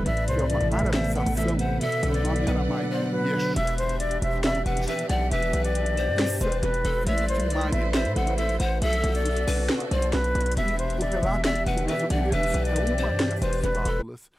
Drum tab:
HH |x-----x-----x-----x-----x-----x-----x---x---x---x-----x-----x-----x-----x-----x-----x-----------|x-----x-----x-----x-----x-----x-----x-----------------------------------------------------------|x-----x-----x-----x-----x-----x-----x-----------x-----x-----x-----x-----x-----x-----x-----------|x-----x-----x-----x-----x-----x-----x-----------x-----x-----x-----x-----x-----x-----x-----------|
SD |------------------------------------------------o-----------------------------------------------|------------------------------------------------------------------------------------------------|------------------------------------------------o-----------------------------------------------|------------------------------------------------o-----------------------------------------------|

HH |x-----x-----x-----x-----x-----x-----x-----------x-----x-----x-----x-----x-----x-----x-----------|x-----x-----x-----x-----x-----x-----o-----------------x-----x-----x-----x-----x-----x--x--x--x--|x-----x-----x-----x-----x-----x-----x-----------x-----x-----x-----x-----x-----x-----x-----------|x-----x-----x-----x-----x-----x-----x-----------x-----x-----x-----x-----x-----x-----x-----------|
SD |------------------------------------------------o-----------------------------------------------|------------------------------------------------o-----------------------o-----------------------|------------------------------------------------o-----------------------------------------------|------------------------------------------------o-----------------------------------------------|